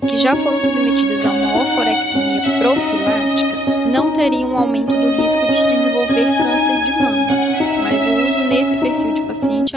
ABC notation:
X:1
M:4/4
L:1/8
Q:1/4=99
K:C#m
V:1 name="Violin section"
c4 f4 | e d4 z3 | d4 g4 | f e4 z3 |]
V:2 name="Felt piano"
C D C2 C D2 C | C D C2 C D2 C | C D C2 C D2 C | C D C2 C D2 C |]